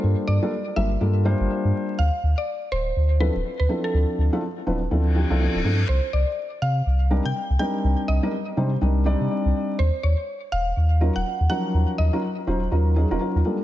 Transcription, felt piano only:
X:1
M:4/4
L:1/16
Q:"Swing 16ths" 1/4=123
K:Eblyd
V:1 name="Felt piano"
[G,B,DFA]3 [G,B,DFA] z2 [G,B,DFB] z [G,B,DFA]2 [G,B,DFc]6 | z8 z2 [F,CD=EA] z3 [F,CDEA]2- | [F,CD=EA]3 [F,CDEA] z2 [F,CDE=B] z [F,CDEA]2 [F,CDEG] [F,CDEA] [F,CDEA] z [F,CDEA] z | z8 z2 [G,CDEB] z3 [G,CDEB]2- |
[G,CDEB]3 [G,CDEB] z2 [G,CDEc] z [G,CDEB]2 [G,CDEd]6 | z8 z2 [_G,_DEFB] z3 [F,G,DEB]2- | [F,_G,_DEB]3 [G,DEFB] z2 [G,DEFc] z [G,DEFB]2 [G,DEF_A] [G,DEFB] [G,DEFB] z [=G,B,=DF=A] z |]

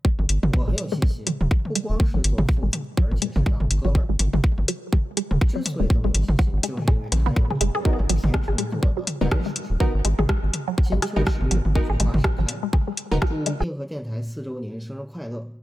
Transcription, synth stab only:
X:1
M:4/4
L:1/16
Q:"Swing 16ths" 1/4=123
K:G#m
V:1 name="Synth stab"
z16 | z16 | z16 | z16 |
[B,DFA] z8 z2 [B,DFA] z4 | [B,DFA] z8 z2 [B,DFA] z4 | [B,DFA] z8 z2 [B,DFA] z4 |]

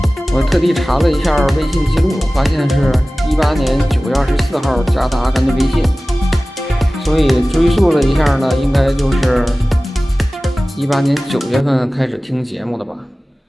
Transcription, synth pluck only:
X:1
M:4/4
L:1/16
Q:"Swing 16ths" 1/4=124
K:Cm
V:1 name="Synth pluck"
z F F E z2 F z F z2 F F E z2 | F z F z2 F F E z2 f z A F F F | F z2 F F E z2 F z F z2 F F E | z2 F z F z2 F F E z2 F z F z |
z F F E z2 F z F z2 F F E z2 | F z F z2 F F E z2 F z F F z E |]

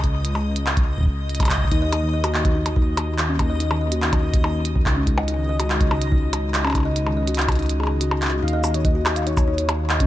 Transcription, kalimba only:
X:1
M:4/4
L:1/16
Q:1/4=143
K:Dbdor
V:1 name="Kalimba"
z16 | E e E E, e G E e E z E z4 D | E e E E, e G E e E z E z4 D | E e E E, e G E e E z E z4 D |
E e E E, e G E e E z A z G z2 G | E e E E, e G E e E z E z4 D |]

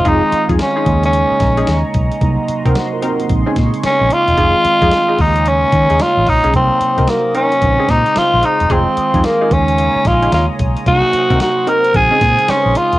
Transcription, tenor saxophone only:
X:1
M:4/4
L:1/16
Q:"Swing 16ths" 1/4=111
K:Bbm
V:1 name="Tenor saxophone"
E4 D3 D6 z3 | z12 D2 F2- | F6 E2 D4 F2 E2 | C4 B,2 D4 E2 F2 E2 |
C4 B,2 D4 F2 F2 z2 | G4 G2 B2 A4 D2 F2 |]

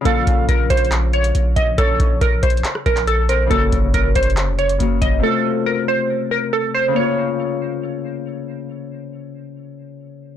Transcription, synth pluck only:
X:1
M:4/4
L:1/8
Q:1/4=139
K:Bbm
V:1 name="Synth pluck"
=A2 B c z d2 e | =A2 B c z B A B | =A2 B c z d2 e | =A2 B c z B A c |
d6 z2 | z8 |]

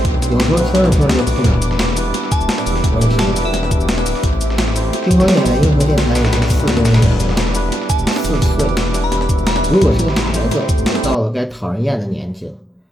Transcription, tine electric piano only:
X:1
M:4/4
L:1/16
Q:1/4=172
K:Em
V:1 name="Tine electric piano"
[A,B,DFB]6 [A,B,DFB]6- [A,B,DFB] [A,B,DFB]3 | [G,B,DEB]6 [G,B,DEB]6- [G,B,DEB] [G,B,DEB]3 | [G,B,DEB]6 [G,B,DEB]6- [G,B,DEB] [G,B,DEB]3 | [A,CEG]6 [A,CEGc]6- [A,CEGc] [A,CEGc]3 |
[A,B,DFB]6 [A,B,DFB]4 [A,B,DFB] [A,B,DFB]2 z3 | [G,B,DEB]6 [G,B,DEB]6- [G,B,DEB] [G,B,DEB]3 | [G,B,DEB]6 [G,B,DEB]6- [G,B,DEB] [G,B,DEB]3 | [A,CEGc]6 [A,CEGc]6- [A,CEGc] [A,CEGc]3 |]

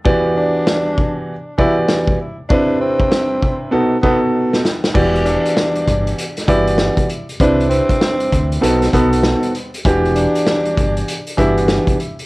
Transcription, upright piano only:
X:1
M:4/4
L:1/8
Q:"Swing 16ths" 1/4=98
K:Em
V:1 name="Upright piano"
[E,B,FGd]4 z [E,B,FGd]2 z | [C,CDEB]4 [B,,B,^DFA] [B,,B,DFA]2 z | [E,B,FGd]4 z [E,B,FGd]2 z | [C,CDEB]4 [B,,B,^DFA] [B,,B,DFA]2 z |
[E,B,DFG]4 z [E,B,DFG]2 z |]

